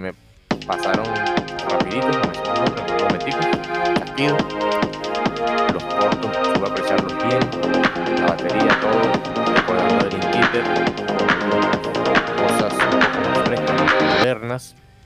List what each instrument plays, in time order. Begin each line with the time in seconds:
0.51 analog synth pad F3 F4 G#4 G5, kick, closed hi-hat
0.62 closed hi-hat
0.72 closed hi-hat
0.83 closed hi-hat
0.94 kick, closed hi-hat
1.05 closed hi-hat
1.16 closed hi-hat
1.26 closed hi-hat
1.37 analog synth pad C4 G4 A#4 D#5, kick, closed hi-hat
1.48 closed hi-hat
1.59 closed hi-hat
1.70 closed hi-hat
1.80 kick, closed hi-hat
1.91 closed hi-hat
2.02 closed hi-hat
2.13 closed hi-hat
2.23 analog synth pad A#3 F4 G#4, kick, closed hi-hat
2.34 closed hi-hat
2.45 closed hi-hat
2.56 closed hi-hat
2.66 kick, closed hi-hat
2.77 closed hi-hat
2.88 closed hi-hat
2.99 closed hi-hat
3.10 analog synth pad F3 F4 G#4 G5, kick, closed hi-hat
3.20 closed hi-hat
3.31 closed hi-hat
3.42 closed hi-hat
3.53 kick, closed hi-hat
3.64 closed hi-hat
3.75 closed hi-hat
3.85 closed hi-hat
3.96 analog synth pad G#3 D#4 A#4 C5, kick, closed hi-hat
4.07 closed hi-hat
4.18 closed hi-hat
4.29 closed hi-hat
4.39 kick, closed hi-hat
4.50 closed hi-hat
4.61 closed hi-hat
4.72 closed hi-hat
4.82 analog synth pad A#3 F4 G#4 D#5, kick, closed hi-hat
4.93 closed hi-hat
5.04 closed hi-hat
5.15 closed hi-hat
5.26 kick, closed hi-hat
5.36 closed hi-hat
5.47 closed hi-hat
5.58 closed hi-hat
5.69 analog synth pad C3 C4 A#4, kick, closed hi-hat
5.80 closed hi-hat
5.90 closed hi-hat
6.01 closed hi-hat
6.12 kick, closed hi-hat
6.23 closed hi-hat
6.33 closed hi-hat
6.44 closed hi-hat
6.55 analog synth pad D#3 C4 G4, kick, closed hi-hat
6.66 closed hi-hat
6.77 closed hi-hat
6.87 closed hi-hat
6.98 kick, closed hi-hat
7.09 closed hi-hat
7.20 closed hi-hat
7.31 closed hi-hat
7.41 analog synth pad F3 G#4 G5, kick, closed hi-hat
7.52 analog synth bass F1, closed hi-hat
7.63 analog synth bass F1, closed hi-hat
7.74 analog synth bass F1, closed hi-hat
7.85 kick, clap, closed hi-hat
7.95 analog synth bass F2, closed hi-hat
8.06 analog synth bass F1, closed hi-hat
8.17 analog synth bass F1, closed hi-hat
8.28 analog synth pad G4 A#4 D#5, kick, closed hi-hat
8.39 analog synth bass C2, closed hi-hat
8.49 analog synth bass C2, closed hi-hat
8.60 analog synth bass D2, closed hi-hat
8.71 kick, clap, closed hi-hat
8.82 analog synth bass C2, closed hi-hat
8.92 analog synth bass C2, closed hi-hat
9.03 analog synth bass C2, closed hi-hat
9.14 analog synth pad A#3 F4 G#4 D#5, kick, closed hi-hat
9.25 analog synth bass A#1, closed hi-hat
9.36 analog synth bass A#1, closed hi-hat
9.46 analog synth bass A#1, closed hi-hat
9.57 kick, clap, closed hi-hat
9.68 analog synth bass A#2, closed hi-hat
9.79 analog synth bass A#1, closed hi-hat
9.90 analog synth bass A#1, closed hi-hat
10.00 analog synth pad F3 F4 G5, kick, closed hi-hat
10.11 analog synth bass F1, closed hi-hat
10.22 analog synth bass F1, closed hi-hat
10.33 analog synth bass G1, closed hi-hat
10.44 kick, clap, closed hi-hat
10.54 analog synth bass F1, closed hi-hat
10.65 analog synth bass F1, closed hi-hat
10.76 analog synth bass F1, closed hi-hat
10.87 analog synth pad G#3 D#4 A#4 C5, kick, closed hi-hat
10.97 analog synth bass G#1, closed hi-hat
11.08 analog synth bass G#1, closed hi-hat
11.19 analog synth bass G#1, closed hi-hat
11.30 kick, clap, closed hi-hat
11.41 analog synth bass G#2, closed hi-hat
11.52 analog synth bass G#1, closed hi-hat
11.62 analog synth bass G#1, closed hi-hat
11.73 analog synth pad A#3 F4 G#4 D#5, kick, closed hi-hat
11.84 analog synth bass A#1, closed hi-hat
11.95 analog synth bass A#1, closed hi-hat
12.05 analog synth bass C2, closed hi-hat
12.16 kick, clap, closed hi-hat
12.27 analog synth bass A#1, closed hi-hat
12.38 analog synth bass A#1, closed hi-hat
12.49 analog synth bass A#1, closed hi-hat
12.59 analog synth pad C3 C4 A#4, kick, closed hi-hat
12.70 analog synth bass C2, closed hi-hat
12.81 analog synth bass C2, clap, closed hi-hat
12.92 analog synth bass C2, closed hi-hat
13.02 kick, clap, closed hi-hat
13.13 analog synth bass G1, closed hi-hat
13.24 analog synth bass C2, closed hi-hat
13.35 analog synth bass C2, closed hi-hat
13.46 analog synth pad D#3 G4, kick, closed hi-hat, reverse cymbal
13.57 analog synth bass D#2, closed hi-hat
13.67 analog synth bass D#2, closed hi-hat
13.78 analog synth bass D#2, closed hi-hat
13.89 clap, closed hi-hat
14.00 analog synth bass D#2, closed hi-hat
14.11 analog synth bass D#1, closed hi-hat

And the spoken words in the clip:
me pasaron rapiditos, como decimos nosotros, en un momentico, un chasquido. Los cortos supe apreciarlos bien. La batería, todo, recordando a Dream Theater con algunas cosas un poco más frescas, más modernas,